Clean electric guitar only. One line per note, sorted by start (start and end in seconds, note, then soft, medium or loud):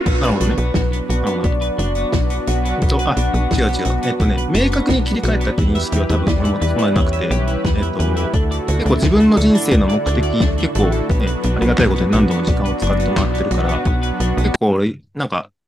0.06 0.15 B3 medium
0.23 0.28 B4 loud
0.41 0.53 D4 medium
0.58 0.71 B3 medium
0.75 0.80 F#4 medium
0.92 0.97 B3 medium
1.09 1.18 F#4 medium
1.27 1.35 B3 loud
1.44 1.53 B3 medium
1.61 1.66 B4 loud
1.78 1.91 D4 medium
1.96 2.09 B3 medium
2.13 2.18 F#4 medium
2.30 2.35 B3 medium
2.48 2.56 F#4 medium
2.65 2.73 B3 loud
2.82 2.91 B3 medium
2.99 3.04 B4 loud
3.16 3.29 D4 medium
3.33 3.46 B3 medium
3.51 3.56 F#4 medium
3.68 3.73 B3 medium
3.85 3.94 F#4 medium
4.03 4.11 B3 loud
4.20 4.28 B3 medium
4.37 4.42 B4 loud
4.54 4.67 D4 medium
4.72 4.85 B3 medium
4.89 4.94 F#4 medium
5.06 5.11 B3 medium
5.23 5.32 F#4 medium
5.41 5.49 B3 loud
5.58 5.66 E4 medium
5.75 5.80 E5 loud
5.92 6.05 G4 medium
6.09 6.22 E4 medium
6.27 6.32 B4 medium
6.44 6.49 E4 medium
6.61 6.70 B4 medium
6.79 6.87 E4 loud
6.96 7.04 E4 medium
7.13 7.18 E5 loud
7.30 7.43 G4 medium
7.47 7.60 E4 medium
7.65 7.70 B4 medium
7.82 7.87 E4 medium
7.99 8.08 B4 medium
8.16 8.25 E4 loud
8.34 8.42 D4 medium
8.51 8.56 D5 loud
8.68 8.81 F#4 medium
8.85 8.98 D4 medium
9.03 9.08 A4 medium
9.20 9.25 D4 medium
9.37 9.46 A4 medium
9.55 9.63 D4 loud
9.72 9.80 D4 medium
9.89 9.94 D5 loud
10.06 10.15 D4 loud
10.23 10.32 D5 loud
10.41 10.49 D4 medium
10.58 10.66 D4 medium
10.75 10.88 D4 medium
10.92 10.97 A4 medium
11.10 11.18 B3 medium
11.27 11.32 B4 loud
11.44 11.57 D4 medium
11.61 11.74 B3 medium
11.78 11.84 F#4 medium
11.96 12.01 B3 medium
12.13 12.22 F#4 medium
12.30 12.39 B3 loud
12.47 12.56 B3 medium
12.65 12.70 B4 loud
12.82 12.95 D4 medium
12.99 13.12 B3 medium
13.16 13.22 F#4 medium
13.34 13.39 B3 medium
13.51 13.60 F#4 medium
13.68 13.77 B3 loud
13.86 13.94 B3 medium
14.03 14.08 B4 loud
14.20 14.33 D4 medium
14.37 14.50 B3 medium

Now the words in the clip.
なるほどね。なるほど、なるほど。うんと、あ、違う違う。えっとね、明確に切り替えたって認識は多分俺もそんなになくて、えっと、うん結構自分の人生の目的、結構ね、ありがたいことに何度も時間を使ってもらってるから、結構俺、なんか、